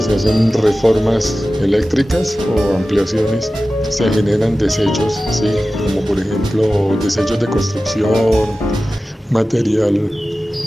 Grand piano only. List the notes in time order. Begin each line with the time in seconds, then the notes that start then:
Already playing: G3 C4 D4 F4
0.00 D5
0.28 D#5
0.56 F5
0.66 G5
0.85 F5
0.96 D#5
1.14 C5
1.23 G3 C4 D4 F4
1.43 C5
2.11 F5
2.38 G#3 C4 D#4 G4
2.57 D5
3.14 C5
3.24 C#5
3.42 D#5
3.54 E5
3.70 C#5
3.99 G#3 A#3 C#4 E4
4.68 D#5
4.86 F#3 A#3 C#4 D#4 A#5
4.98 G#5
5.16 F#5
5.26 F#3 A#3 C#4 D#4 F5
5.45 D#5
5.55 C5
5.73 G3 A3 C4 D#4
6.31 F#3 A3 C4 E4
6.70 F5
6.89 G3 A#3 D4 F4
7.18 D5
7.46 G3 A#3 D4 G4
7.76 C5
7.86 D5
8.04 G#3 C4 D#4 G4 D#5
8.13 E5
8.17 F5
8.35 G#5
8.60 G#3 C4 D4 F4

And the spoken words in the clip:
se hacen reformas eléctricas o ampliaciones, se generan desechos, ¿sí? como por ejemplo desechos de construcción, material